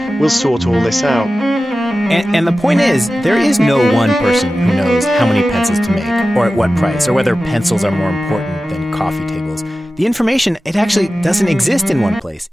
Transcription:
0, 0, Header, 1, 2, 480
1, 0, Start_track
1, 0, Tempo, 655738
1, 422, Time_signature, 6, 3, 24, 8
1, 1385, Tempo, 680272
1, 2345, Tempo, 654308
1, 4265, Tempo, 688863
1, 5705, Tempo, 710900
1, 7145, Tempo, 685714
1, 8635, End_track
2, 0, Start_track
2, 0, Title_t, "Cello"
2, 0, Program_c, 0, 42
2, 58, Note_on_c, 0, 56, 64
2, 174, Note_on_c, 0, 58, 60
2, 180, Note_off_c, 0, 56, 0
2, 291, Note_on_c, 0, 60, 61
2, 298, Note_off_c, 0, 58, 0
2, 341, Note_off_c, 0, 60, 0
2, 422, Note_on_c, 0, 41, 68
2, 537, Note_on_c, 0, 58, 67
2, 539, Note_off_c, 0, 41, 0
2, 654, Note_on_c, 0, 60, 72
2, 659, Note_off_c, 0, 58, 0
2, 775, Note_off_c, 0, 60, 0
2, 791, Note_on_c, 0, 58, 65
2, 897, Note_on_c, 0, 56, 66
2, 907, Note_off_c, 0, 58, 0
2, 1020, Note_off_c, 0, 56, 0
2, 1029, Note_on_c, 0, 61, 65
2, 1144, Note_on_c, 0, 60, 63
2, 1146, Note_off_c, 0, 61, 0
2, 1263, Note_on_c, 0, 58, 67
2, 1264, Note_off_c, 0, 60, 0
2, 1385, Note_off_c, 0, 58, 0
2, 1397, Note_on_c, 0, 56, 71
2, 1505, Note_on_c, 0, 55, 71
2, 1511, Note_off_c, 0, 56, 0
2, 1627, Note_off_c, 0, 55, 0
2, 1628, Note_on_c, 0, 56, 76
2, 1748, Note_off_c, 0, 56, 0
2, 1759, Note_on_c, 0, 53, 60
2, 1872, Note_off_c, 0, 53, 0
2, 1880, Note_on_c, 0, 53, 81
2, 1996, Note_off_c, 0, 53, 0
2, 2003, Note_on_c, 0, 58, 74
2, 2115, Note_on_c, 0, 56, 68
2, 2117, Note_off_c, 0, 58, 0
2, 2228, Note_on_c, 0, 60, 69
2, 2231, Note_off_c, 0, 56, 0
2, 2342, Note_off_c, 0, 60, 0
2, 2350, Note_on_c, 0, 58, 72
2, 2464, Note_off_c, 0, 58, 0
2, 2480, Note_on_c, 0, 56, 69
2, 2591, Note_off_c, 0, 56, 0
2, 2594, Note_on_c, 0, 57, 82
2, 2639, Note_off_c, 0, 57, 0
2, 2713, Note_on_c, 0, 59, 77
2, 2821, Note_on_c, 0, 60, 76
2, 2824, Note_off_c, 0, 59, 0
2, 2939, Note_off_c, 0, 60, 0
2, 2945, Note_on_c, 0, 62, 75
2, 3058, Note_off_c, 0, 62, 0
2, 3063, Note_on_c, 0, 59, 82
2, 3176, Note_off_c, 0, 59, 0
2, 3177, Note_on_c, 0, 60, 68
2, 3280, Note_on_c, 0, 53, 80
2, 3296, Note_off_c, 0, 60, 0
2, 3404, Note_on_c, 0, 60, 72
2, 3406, Note_off_c, 0, 53, 0
2, 3514, Note_on_c, 0, 59, 81
2, 3531, Note_off_c, 0, 60, 0
2, 3645, Note_off_c, 0, 59, 0
2, 3655, Note_on_c, 0, 62, 73
2, 3776, Note_off_c, 0, 62, 0
2, 3776, Note_on_c, 0, 60, 77
2, 3897, Note_on_c, 0, 59, 71
2, 3899, Note_off_c, 0, 60, 0
2, 4015, Note_on_c, 0, 58, 80
2, 4019, Note_off_c, 0, 59, 0
2, 4131, Note_on_c, 0, 56, 71
2, 4137, Note_off_c, 0, 58, 0
2, 4257, Note_off_c, 0, 56, 0
2, 4264, Note_on_c, 0, 55, 73
2, 4312, Note_off_c, 0, 55, 0
2, 4377, Note_on_c, 0, 58, 73
2, 4499, Note_off_c, 0, 58, 0
2, 4505, Note_on_c, 0, 56, 69
2, 4627, Note_off_c, 0, 56, 0
2, 4632, Note_on_c, 0, 55, 64
2, 4752, Note_off_c, 0, 55, 0
2, 4754, Note_on_c, 0, 41, 69
2, 4871, Note_off_c, 0, 41, 0
2, 4886, Note_on_c, 0, 51, 64
2, 4993, Note_on_c, 0, 50, 66
2, 4998, Note_off_c, 0, 51, 0
2, 5111, Note_off_c, 0, 50, 0
2, 5114, Note_on_c, 0, 55, 68
2, 5229, Note_on_c, 0, 53, 58
2, 5230, Note_off_c, 0, 55, 0
2, 5346, Note_on_c, 0, 51, 60
2, 5347, Note_off_c, 0, 53, 0
2, 5465, Note_off_c, 0, 51, 0
2, 5466, Note_on_c, 0, 53, 62
2, 5575, Note_on_c, 0, 55, 61
2, 5583, Note_off_c, 0, 53, 0
2, 5696, Note_on_c, 0, 51, 65
2, 5700, Note_off_c, 0, 55, 0
2, 5937, Note_off_c, 0, 51, 0
2, 5940, Note_on_c, 0, 50, 55
2, 6173, Note_on_c, 0, 51, 55
2, 6182, Note_off_c, 0, 50, 0
2, 6904, Note_off_c, 0, 51, 0
2, 7624, Note_on_c, 0, 56, 64
2, 7738, Note_off_c, 0, 56, 0
2, 7745, Note_on_c, 0, 55, 59
2, 7864, Note_off_c, 0, 55, 0
2, 7865, Note_on_c, 0, 53, 59
2, 7984, Note_off_c, 0, 53, 0
2, 7988, Note_on_c, 0, 56, 58
2, 8102, Note_on_c, 0, 55, 60
2, 8108, Note_off_c, 0, 56, 0
2, 8226, Note_off_c, 0, 55, 0
2, 8232, Note_on_c, 0, 53, 55
2, 8345, Note_on_c, 0, 55, 68
2, 8350, Note_off_c, 0, 53, 0
2, 8460, Note_on_c, 0, 56, 61
2, 8464, Note_off_c, 0, 55, 0
2, 8580, Note_off_c, 0, 56, 0
2, 8589, Note_on_c, 0, 58, 62
2, 8635, Note_off_c, 0, 58, 0
2, 8635, End_track
0, 0, End_of_file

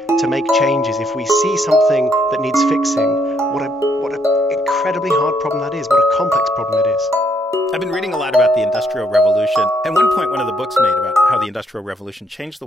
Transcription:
0, 0, Header, 1, 2, 480
1, 0, Start_track
1, 0, Key_signature, 4, "minor"
1, 0, Tempo, 810811
1, 51, Time_signature, 6, 3, 24, 8
1, 1011, Tempo, 846262
1, 2931, Tempo, 809717
1, 6713, End_track
2, 0, Start_track
2, 0, Title_t, "Music box"
2, 0, Program_c, 0, 10
2, 53, Note_on_c, 0, 64, 68
2, 53, Note_on_c, 0, 80, 91
2, 280, Note_off_c, 0, 80, 0
2, 282, Note_off_c, 0, 64, 0
2, 289, Note_on_c, 0, 83, 87
2, 290, Note_on_c, 0, 73, 40
2, 291, Note_on_c, 0, 76, 47
2, 745, Note_off_c, 0, 73, 0
2, 746, Note_off_c, 0, 76, 0
2, 749, Note_off_c, 0, 83, 0
2, 766, Note_on_c, 0, 68, 63
2, 768, Note_on_c, 0, 84, 84
2, 1003, Note_off_c, 0, 68, 0
2, 1013, Note_on_c, 0, 75, 46
2, 1017, Note_on_c, 0, 78, 47
2, 1228, Note_off_c, 0, 84, 0
2, 1247, Note_on_c, 0, 84, 79
2, 1464, Note_off_c, 0, 75, 0
2, 1466, Note_off_c, 0, 78, 0
2, 1476, Note_off_c, 0, 84, 0
2, 1483, Note_on_c, 0, 61, 51
2, 1484, Note_on_c, 0, 85, 73
2, 1718, Note_off_c, 0, 61, 0
2, 1727, Note_on_c, 0, 73, 31
2, 1730, Note_on_c, 0, 76, 39
2, 1966, Note_on_c, 0, 80, 69
2, 2186, Note_off_c, 0, 73, 0
2, 2188, Note_off_c, 0, 76, 0
2, 2209, Note_on_c, 0, 68, 42
2, 2444, Note_off_c, 0, 68, 0
2, 2450, Note_on_c, 0, 73, 35
2, 2454, Note_on_c, 0, 76, 35
2, 2670, Note_off_c, 0, 80, 0
2, 2670, Note_off_c, 0, 85, 0
2, 2696, Note_on_c, 0, 83, 62
2, 2908, Note_off_c, 0, 73, 0
2, 2910, Note_off_c, 0, 76, 0
2, 2923, Note_off_c, 0, 83, 0
2, 2937, Note_on_c, 0, 69, 52
2, 2938, Note_on_c, 0, 85, 71
2, 3177, Note_on_c, 0, 76, 36
2, 3399, Note_off_c, 0, 85, 0
2, 3413, Note_on_c, 0, 73, 43
2, 3413, Note_on_c, 0, 87, 71
2, 3562, Note_off_c, 0, 76, 0
2, 3646, Note_off_c, 0, 87, 0
2, 3657, Note_on_c, 0, 85, 74
2, 3659, Note_on_c, 0, 76, 47
2, 3800, Note_off_c, 0, 73, 0
2, 3899, Note_on_c, 0, 73, 38
2, 4044, Note_off_c, 0, 76, 0
2, 4120, Note_off_c, 0, 85, 0
2, 4137, Note_on_c, 0, 83, 69
2, 4139, Note_on_c, 0, 76, 42
2, 4284, Note_off_c, 0, 73, 0
2, 4358, Note_off_c, 0, 69, 0
2, 4377, Note_on_c, 0, 66, 55
2, 4379, Note_off_c, 0, 76, 0
2, 4613, Note_on_c, 0, 78, 40
2, 4714, Note_off_c, 0, 83, 0
2, 4737, Note_on_c, 0, 81, 64
2, 4849, Note_off_c, 0, 81, 0
2, 4856, Note_on_c, 0, 81, 72
2, 4857, Note_on_c, 0, 75, 43
2, 5000, Note_off_c, 0, 78, 0
2, 5097, Note_on_c, 0, 78, 42
2, 5241, Note_off_c, 0, 75, 0
2, 5332, Note_on_c, 0, 75, 41
2, 5481, Note_off_c, 0, 78, 0
2, 5552, Note_off_c, 0, 81, 0
2, 5576, Note_on_c, 0, 78, 41
2, 5577, Note_on_c, 0, 85, 75
2, 5718, Note_off_c, 0, 75, 0
2, 5793, Note_off_c, 0, 66, 0
2, 5807, Note_off_c, 0, 85, 0
2, 5816, Note_off_c, 0, 78, 0
2, 5816, Note_on_c, 0, 66, 53
2, 5817, Note_on_c, 0, 87, 76
2, 6059, Note_on_c, 0, 80, 39
2, 6276, Note_off_c, 0, 87, 0
2, 6292, Note_on_c, 0, 88, 87
2, 6295, Note_on_c, 0, 72, 46
2, 6439, Note_off_c, 0, 80, 0
2, 6522, Note_off_c, 0, 88, 0
2, 6528, Note_on_c, 0, 87, 91
2, 6529, Note_on_c, 0, 80, 49
2, 6677, Note_off_c, 0, 72, 0
2, 6713, Note_off_c, 0, 66, 0
2, 6713, Note_off_c, 0, 80, 0
2, 6713, Note_off_c, 0, 87, 0
2, 6713, End_track
0, 0, End_of_file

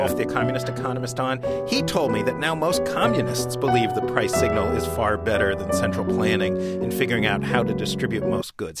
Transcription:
0, 0, Header, 1, 2, 480
1, 0, Start_track
1, 0, Tempo, 673401
1, 307, Time_signature, 4, 2, 24, 8
1, 1269, Tempo, 647249
1, 3669, Tempo, 715990
1, 5949, End_track
2, 0, Start_track
2, 0, Title_t, "Grand piano"
2, 0, Program_c, 0, 0
2, 0, Control_c, 0, 64, 127
2, 0, Note_on_c, 0, 42, 31
2, 0, Note_on_c, 0, 59, 29
2, 0, Note_on_c, 0, 62, 30
2, 0, Note_on_c, 0, 66, 31
2, 0, Note_on_c, 0, 76, 56
2, 0, Note_on_c, 0, 78, 58
2, 41, Note_on_c, 0, 74, 51
2, 65, Note_off_c, 0, 62, 0
2, 65, Note_on_c, 0, 62, 27
2, 67, Note_off_c, 0, 59, 0
2, 67, Note_on_c, 0, 59, 27
2, 68, Note_off_c, 0, 66, 0
2, 68, Note_on_c, 0, 66, 30
2, 280, Note_off_c, 0, 76, 0
2, 280, Note_on_c, 0, 76, 60
2, 281, Note_off_c, 0, 62, 0
2, 282, Note_off_c, 0, 59, 0
2, 283, Note_off_c, 0, 66, 0
2, 293, Note_off_c, 0, 74, 0
2, 294, Note_on_c, 0, 47, 37
2, 321, Control_c, 0, 64, 0
2, 324, Note_off_c, 0, 42, 0
2, 328, Note_off_c, 0, 78, 0
2, 430, Control_c, 0, 64, 127
2, 537, Note_off_c, 0, 47, 0
2, 549, Note_on_c, 0, 59, 28
2, 555, Note_on_c, 0, 67, 30
2, 1006, Note_off_c, 0, 59, 0
2, 1009, Note_off_c, 0, 67, 0
2, 1021, Note_on_c, 0, 73, 58
2, 1022, Note_off_c, 0, 76, 0
2, 1045, Note_on_c, 0, 67, 35
2, 1046, Note_on_c, 0, 59, 33
2, 1247, Note_on_c, 0, 71, 48
2, 1251, Note_off_c, 0, 59, 0
2, 1251, Note_off_c, 0, 67, 0
2, 1262, Note_off_c, 0, 73, 0
2, 1269, Note_on_c, 0, 52, 39
2, 1483, Note_off_c, 0, 71, 0
2, 1494, Note_on_c, 0, 71, 61
2, 1499, Note_off_c, 0, 52, 0
2, 1509, Note_on_c, 0, 59, 33
2, 1509, Note_on_c, 0, 67, 36
2, 1946, Note_off_c, 0, 59, 0
2, 1946, Note_off_c, 0, 67, 0
2, 1955, Note_on_c, 0, 73, 61
2, 1967, Note_off_c, 0, 71, 0
2, 1978, Note_on_c, 0, 59, 34
2, 1980, Note_on_c, 0, 67, 36
2, 2184, Note_on_c, 0, 74, 73
2, 2191, Note_off_c, 0, 59, 0
2, 2192, Note_off_c, 0, 67, 0
2, 2202, Note_on_c, 0, 47, 44
2, 2204, Note_off_c, 0, 73, 0
2, 2225, Control_c, 0, 64, 0
2, 2356, Control_c, 0, 64, 127
2, 2442, Note_off_c, 0, 47, 0
2, 2456, Note_on_c, 0, 59, 35
2, 2458, Note_on_c, 0, 66, 35
2, 2677, Note_on_c, 0, 78, 74
2, 2682, Note_off_c, 0, 74, 0
2, 2909, Note_off_c, 0, 59, 0
2, 2910, Note_off_c, 0, 66, 0
2, 2930, Note_on_c, 0, 59, 40
2, 2934, Note_on_c, 0, 66, 44
2, 3150, Note_off_c, 0, 59, 0
2, 3152, Note_off_c, 0, 66, 0
2, 3162, Note_on_c, 0, 76, 78
2, 3169, Note_off_c, 0, 78, 0
2, 3181, Note_on_c, 0, 40, 52
2, 3193, Control_c, 0, 64, 0
2, 3287, Control_c, 0, 64, 127
2, 3415, Note_off_c, 0, 40, 0
2, 3415, Note_on_c, 0, 59, 39
2, 3424, Note_on_c, 0, 67, 41
2, 3871, Note_off_c, 0, 59, 0
2, 3876, Note_off_c, 0, 67, 0
2, 3888, Note_on_c, 0, 74, 63
2, 3893, Note_off_c, 0, 76, 0
2, 3900, Note_on_c, 0, 59, 31
2, 3903, Note_on_c, 0, 67, 36
2, 4112, Note_off_c, 0, 74, 0
2, 4116, Note_off_c, 0, 59, 0
2, 4118, Note_off_c, 0, 67, 0
2, 4122, Note_on_c, 0, 74, 64
2, 4140, Note_on_c, 0, 42, 41
2, 4155, Control_c, 0, 64, 0
2, 4259, Control_c, 0, 64, 127
2, 4374, Note_on_c, 0, 54, 29
2, 4375, Note_off_c, 0, 42, 0
2, 4378, Note_on_c, 0, 66, 34
2, 4379, Note_on_c, 0, 58, 29
2, 4602, Note_on_c, 0, 73, 54
2, 4613, Note_off_c, 0, 74, 0
2, 4835, Note_off_c, 0, 54, 0
2, 4836, Note_off_c, 0, 66, 0
2, 4837, Note_off_c, 0, 58, 0
2, 4870, Note_on_c, 0, 54, 31
2, 4872, Note_on_c, 0, 58, 31
2, 4872, Note_on_c, 0, 66, 34
2, 5089, Note_off_c, 0, 54, 0
2, 5090, Note_off_c, 0, 58, 0
2, 5091, Note_off_c, 0, 66, 0
2, 5111, Note_on_c, 0, 37, 35
2, 5334, Note_on_c, 0, 71, 50
2, 5345, Note_off_c, 0, 73, 0
2, 5348, Note_off_c, 0, 37, 0
2, 5352, Note_on_c, 0, 58, 29
2, 5354, Note_on_c, 0, 54, 30
2, 5354, Note_on_c, 0, 66, 32
2, 5802, Note_off_c, 0, 58, 0
2, 5803, Note_off_c, 0, 54, 0
2, 5803, Note_off_c, 0, 66, 0
2, 5814, Note_on_c, 0, 73, 52
2, 5820, Note_off_c, 0, 71, 0
2, 5834, Note_on_c, 0, 54, 28
2, 5835, Note_on_c, 0, 58, 28
2, 5840, Note_on_c, 0, 66, 31
2, 5949, Note_off_c, 0, 54, 0
2, 5949, Note_off_c, 0, 58, 0
2, 5949, Note_off_c, 0, 66, 0
2, 5949, Note_off_c, 0, 73, 0
2, 5949, End_track
0, 0, End_of_file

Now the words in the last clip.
Wolff, the communist economist, on? He told me that now most communists believe the price signal is far better than central planning in figuring out how to distribute most goods.